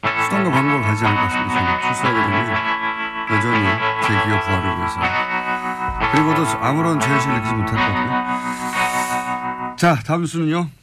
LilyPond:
\new Staff \with { instrumentName = "Clean electric guitar" } { \time 4/4 \key a \lydian \tempo 4 = 121 <a, e a cis' a'>8 <a cis' a'>8 <e a cis' a'>4 <b, fis b dis' fis'>8 <b dis' fis'>8 <b, fis b dis' fis'>8 <b dis' fis'>8 | <a, e a cis' e'>8 <a cis' e'>8 <e a cis' e'>4. <a cis' e'>8 <a, e a cis' e'>8 <a, e a cis' e'>8 | <a, e a cis' e'>2 <b, fis b dis' fis'>2 | <a, e a cis' a'>2 <a, e a cis' a'>4. <b, fis b dis' fis'>8~ |
<b, fis b dis' fis'>4. <b, fis b dis' fis'>2 r8 | }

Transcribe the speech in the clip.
수단과 방법을 가리지 않을 것 같습니다. 저는 출소하게 되면 여전히 제 기업 부활을 위해서. 그리고도 아무런 죄의식을 느끼지 못할 것 같고요. 자, 다음 뉴스는요.